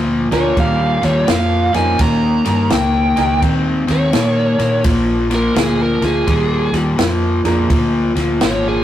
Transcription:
0.00 0.27 D2 medium
0.00 0.27 A#2 medium
0.00 0.27 F3 medium
0.31 0.55 D2 medium
0.31 0.55 A#2 medium
0.31 0.55 F3 medium
0.31 1.23 A#3 medium
0.31 1.23 D4 medium
0.31 1.24 F4 medium
0.31 1.24 A#4 medium
0.31 0.58 C#5 medium
0.31 1.24 G#5 medium
0.31 snare soft
0.31 ride medium
0.57 0.98 D#2 medium
0.57 0.98 A#2 medium
0.57 0.99 G3 medium
0.57 1.03 F5 medium
0.57 kick loud
0.57 ride medium
1.02 1.26 D#2 medium
1.02 1.25 A#2 medium
1.02 1.26 G3 medium
1.02 1.28 C#5 loud
1.02 snare soft
1.02 ride medium
1.27 1.70 F2 medium
1.27 1.69 A#2 medium
1.27 1.70 F3 medium
1.27 1.74 F5 medium
1.27 snare loud
1.27 ride medium
1.73 1.97 F2 medium
1.73 1.97 A#2 medium
1.73 1.97 F3 medium
1.73 2.66 G3 medium
1.73 2.66 A#3 medium
1.73 2.66 C#4 medium
1.73 2.66 D#4 medium
1.73 2.67 A#4 medium
1.73 2.00 G#5 medium
1.73 snare soft
1.73 ride medium
1.99 2.41 D#2 medium
1.99 2.41 D#3 medium
1.99 2.41 A#3 medium
1.99 2.70 A#5 loud
1.99 kick loud
1.99 snare soft
1.99 ride medium
2.45 2.69 G2 medium
2.45 2.68 D#3 medium
2.45 2.68 A#3 medium
2.45 snare soft
2.45 ride medium
2.70 3.12 C#2 medium
2.70 3.12 D#3 medium
2.70 3.12 A#3 medium
2.70 3.41 G5 medium
2.70 snare loud
2.70 ride medium
3.16 3.40 C#2 medium
3.16 3.39 D#3 medium
3.16 4.08 A#3 medium
3.16 3.40 A#3 medium
3.16 4.09 D#4 medium
3.16 4.09 G4 medium
3.16 4.09 A#4 medium
3.16 snare soft
3.16 ride medium
3.41 3.83 D#2 medium
3.41 3.83 D#3 medium
3.41 3.84 C4 medium
3.41 kick loud
3.41 ride medium
3.87 4.11 D#2 medium
3.87 4.11 D#3 medium
3.87 4.11 C4 medium
3.87 snare soft
3.87 ride medium
3.92 4.83 C#5 loud
4.13 4.55 A#2 medium
4.13 4.55 D#3 medium
4.13 4.55 A#3 medium
4.13 snare loud
4.13 ride medium
4.59 4.82 A#2 medium
4.59 4.82 D#3 medium
4.59 4.82 A#3 medium
4.59 snare soft
4.59 ride medium
4.84 5.48 A#1 medium
4.84 5.26 A#2 medium
4.84 5.26 F3 medium
4.84 kick loud
4.84 snare soft
4.84 ride medium
5.30 5.53 A#2 medium
5.30 5.54 F3 medium
5.30 snare soft
5.30 ride medium
5.35 5.57 A#4 medium
5.55 5.97 D2 medium
5.55 5.97 A#2 medium
5.55 5.98 F3 medium
5.55 5.80 G#4 medium
5.55 snare loud
5.55 ride medium
5.82 6.04 A#4 medium
6.02 6.25 D2 medium
6.02 6.25 A#2 medium
6.02 6.25 F3 medium
6.02 snare soft
6.02 ride medium
6.06 6.74 G#4 medium
6.27 6.69 D#2 medium
6.27 6.69 A#2 medium
6.27 6.69 G3 medium
6.27 kick medium
6.27 ride medium
6.73 6.96 D#2 medium
6.73 6.96 A#2 medium
6.73 6.97 G3 medium
6.73 snare soft
6.73 ride medium
6.98 7.40 F2 medium
6.98 7.40 A#2 medium
6.98 7.40 F3 medium
6.98 snare loud
6.98 ride medium
7.44 7.67 F2 medium
7.44 7.68 A#2 medium
7.44 7.68 F3 medium
7.44 7.67 A#3 medium
7.44 7.67 D4 medium
7.44 7.68 F4 medium
7.44 7.68 G#4 medium
7.44 7.68 A#4 medium
7.44 snare soft
7.44 ride medium
7.70 8.11 D2 medium
7.70 8.11 A#2 medium
7.70 8.12 F3 medium
7.70 kick loud
7.70 ride medium
8.16 8.38 D2 medium
8.16 8.39 A#2 medium
8.16 8.39 F3 medium
8.16 snare soft
8.16 ride medium
8.41 8.82 G#1 medium
8.41 8.83 A#2 medium
8.41 8.83 F3 medium
8.41 8.66 C#5 loud
8.41 snare loud
8.41 ride medium
8.68 8.84 G#4 medium

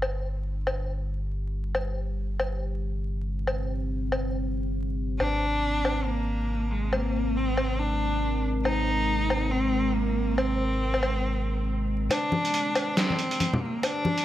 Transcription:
0.00 5.18 G1 medium
0.00 5.16 G3 medium
0.00 1.71 D4 medium
0.00 5.16 G4 medium
0.00 low woodblock medium
0.67 low woodblock medium
1.75 5.17 C4 medium
1.75 low woodblock medium
2.40 low woodblock medium
3.47 low woodblock medium
4.12 low woodblock medium
5.20 12.09 G#1 medium
5.20 12.07 G#3 medium
5.20 12.07 C4 medium
5.20 6.08 D4 loud
5.20 12.07 A#4 medium
5.20 low woodblock medium
5.85 low woodblock medium
6.06 6.72 A#3 medium
6.71 6.94 G#3 medium
6.93 7.37 A#3 medium
6.93 low woodblock medium
7.36 7.81 C4 medium
7.57 low woodblock medium
7.79 8.44 D4 medium
8.65 9.53 D#4 loud
8.65 low woodblock medium
9.30 low woodblock medium
9.52 9.97 C4 medium
9.95 10.40 A#3 medium
10.38 11.68 C4 medium
10.38 low woodblock medium
10.94 low woodblock medium
11.03 low woodblock medium
12.10 12.74 G1 medium
12.10 14.24 G3 medium
12.10 14.24 D4 medium
12.10 12.99 D4 loud
12.10 14.24 G4 medium
12.10 kick loud
12.10 closed hi-hat medium
12.10 low woodblock medium
12.32 high conga medium
12.45 closed hi-hat medium
12.54 closed hi-hat medium
12.75 13.60 G#1 loud
12.75 kick medium
12.75 closed hi-hat medium
12.75 low woodblock medium
12.97 13.64 C4 loud
12.97 snare loud
12.97 closed hi-hat medium
13.10 high conga medium
13.19 closed hi-hat medium
13.31 closed hi-hat medium
13.40 closed hi-hat medium
13.40 high conga medium
13.53 low conga loud
13.62 13.85 A#3 medium
13.83 14.24 D4 loud
13.83 kick loud
13.83 closed hi-hat medium
13.83 low woodblock medium
14.05 high conga loud
14.18 closed hi-hat medium

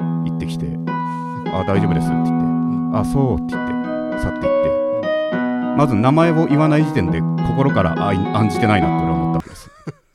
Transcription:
0.00 1.74 E2 medium
0.00 2.04 B3 soft
0.00 0.87 G#4 soft
0.87 1.45 B4 medium
1.46 1.75 G#4 medium
1.75 3.53 E2 medium
1.75 3.53 F#4 medium
2.05 3.83 B3 soft
3.52 5.30 B2 medium
3.52 4.11 B4 medium
3.84 5.28 D#4 soft
4.12 5.01 B4 medium
4.43 5.02 C#5 medium
5.03 5.91 D#5 loud
5.32 6.20 B2 medium
5.32 6.21 B4 medium
5.62 7.05 D#4 soft
6.21 6.49 B2 medium
6.21 7.09 B4 medium
6.50 6.79 C#3 medium
6.79 7.08 D#3 medium
7.08 8.82 E2 medium
7.38 7.67 G#4 medium
7.69 7.96 B4 loud
7.96 8.84 G#4 loud
8.25 8.53 F#4 medium
8.55 9.40 F#4 medium
8.82 9.40 E2 medium
8.82 9.40 E4 medium

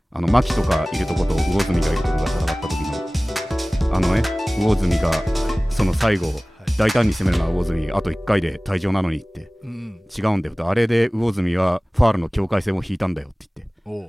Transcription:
0.28 0.48 E1 loud
0.28 5.58 D4 medium
0.28 0.48 F#4 medium
0.28 0.48 G4 medium
0.28 0.48 B4 medium
0.28 0.48 D5 medium
0.28 5.58 E5 medium
0.28 kick loud
0.28 shekere medium
0.42 closed hi-hat medium
0.42 shekere soft
0.50 0.62 E1 medium
0.50 1.71 F#4 loud
0.50 1.71 G4 medium
0.50 1.71 B4 medium
0.50 1.71 D5 loud
0.50 snare medium
0.50 open hi-hat loud
0.50 high woodblock medium
0.50 shekere loud
0.64 kick loud
0.64 closed hi-hat medium
0.64 shekere soft
0.72 0.83 E5 medium
0.72 clap loud
0.72 shekere soft
0.86 0.93 A5 medium
0.86 closed hi-hat soft
0.86 shekere soft
0.94 1.03 G5 medium
0.94 kick medium
0.94 open hi-hat loud
0.94 shekere medium
1.08 1.13 G5 medium
1.08 closed hi-hat medium
1.08 shekere soft
1.16 1.71 E1 medium
1.16 shekere medium
1.30 open hi-hat medium
1.30 shekere soft
1.38 1.53 G5 medium
1.38 kick loud
1.38 open hi-hat loud
1.38 shekere medium
1.52 closed hi-hat medium
1.52 shekere soft
1.60 clap loud
1.60 shekere soft
1.74 2.03 E1 loud
1.74 1.81 F#4 medium
1.74 1.81 G4 medium
1.74 1.81 B4 medium
1.74 1.81 D5 medium
1.74 closed hi-hat medium
1.74 shekere soft
1.82 2.00 F#4 medium
1.82 2.00 G4 medium
1.82 2.00 B4 medium
1.82 2.00 E5 medium
1.82 open hi-hat loud
1.82 shekere loud
1.96 snare soft
1.96 closed hi-hat medium
1.96 high woodblock medium
1.96 shekere soft
2.04 2.24 E1 loud
2.04 2.22 F#4 medium
2.04 2.22 G4 medium
2.04 2.22 B4 medium
2.04 2.22 F#5 loud
2.04 shekere soft
2.18 closed hi-hat medium
2.18 shekere soft
2.26 2.38 E1 medium
2.26 2.39 F#4 loud
2.26 2.39 G4 medium
2.26 2.39 B4 medium
2.26 2.39 D5 loud
2.26 snare medium
2.26 open hi-hat loud
2.26 high woodblock medium
2.26 shekere loud
2.40 kick loud
2.40 closed hi-hat medium
2.40 shekere soft
2.48 2.60 G5 medium
2.48 clap loud
2.48 shekere medium
2.62 2.69 B5 medium
2.62 closed hi-hat soft
2.62 shekere soft
2.70 2.79 A5 medium
2.70 kick medium
2.70 open hi-hat loud
2.70 shekere loud
2.84 2.90 A5 medium
2.84 closed hi-hat medium
2.84 shekere soft
2.92 3.06 F#4 medium
2.92 3.06 G4 medium
2.92 3.06 B4 medium
2.92 3.06 E5 medium
2.92 shekere medium
3.07 shekere soft
3.15 kick loud
3.15 open hi-hat loud
3.15 shekere medium
3.28 3.43 F#4 medium
3.28 3.43 G4 medium
3.28 3.43 B4 medium
3.28 3.43 E5 medium
3.28 closed hi-hat medium
3.28 shekere soft
3.36 clap loud
3.36 shekere medium
3.51 3.66 E4 loud
3.51 3.66 F#4 medium
3.51 3.66 A4 medium
3.51 3.66 C#5 loud
3.51 kick medium
3.51 closed hi-hat medium
3.51 shekere soft
3.59 open hi-hat loud
3.59 shekere loud
3.72 3.80 D1 loud
3.72 snare soft
3.72 closed hi-hat medium
3.72 shekere soft
3.81 4.01 D1 loud
3.81 4.01 E4 medium
3.81 4.01 F#4 medium
3.81 4.01 A4 medium
3.81 4.01 C#5 loud
3.81 kick loud
3.81 shekere medium
3.94 closed hi-hat medium
3.94 shekere soft
4.03 4.15 D1 medium
4.03 5.24 E4 loud
4.03 5.24 F#4 medium
4.03 5.24 A4 medium
4.03 5.24 C#5 loud
4.03 snare medium
4.03 open hi-hat loud
4.03 high woodblock medium
4.03 shekere medium
4.17 kick loud
4.17 closed hi-hat medium
4.17 shekere soft
4.25 4.36 E5 loud
4.25 clap loud
4.25 shekere medium
4.39 4.46 A5 medium
4.39 closed hi-hat soft
4.39 shekere soft
4.47 4.56 F#5 medium
4.47 kick medium
4.47 open hi-hat loud
4.47 shekere loud
4.61 4.66 F#5 medium
4.61 closed hi-hat medium
4.61 shekere soft
4.69 5.24 D1 medium
4.69 shekere medium
4.83 open hi-hat medium
4.83 shekere soft
4.91 5.35 E5 loud
4.91 kick loud
4.91 open hi-hat loud
4.91 shekere medium
5.05 closed hi-hat medium
5.05 shekere soft
5.13 clap loud
5.13 shekere medium
5.27 5.55 D1 loud
5.27 5.34 E4 medium
5.27 5.34 F#4 medium
5.27 5.34 A4 medium
5.27 5.34 C#5 medium
5.27 closed hi-hat medium
5.27 shekere soft
5.35 5.53 E4 medium
5.35 5.53 F#4 medium
5.35 5.53 A4 medium
5.35 5.53 D5 medium
5.35 open hi-hat loud
5.35 shekere loud
5.49 snare soft
5.49 closed hi-hat medium
5.49 high woodblock medium
5.49 shekere soft
5.57 5.77 D1 loud
5.71 closed hi-hat medium
5.79 5.91 D1 medium
5.79 snare medium
5.79 open hi-hat loud
5.79 high woodblock medium
5.93 kick loud
5.93 closed hi-hat medium
6.01 clap loud
6.15 open hi-hat medium
6.23 kick medium
6.23 open hi-hat loud
6.37 closed hi-hat medium
6.68 kick loud
6.68 open hi-hat loud
6.82 closed hi-hat medium
6.90 clap loud
7.04 kick medium
7.04 closed hi-hat medium
7.12 open hi-hat loud
7.26 7.33 A1 loud
7.26 snare soft
7.26 closed hi-hat medium
7.34 8.62 E1 loud
7.34 11.31 F#4 medium
7.34 11.31 G4 medium
7.34 11.31 B4 medium
7.34 11.31 D5 loud
7.34 kick loud
7.34 snare loud
7.34 clap medium

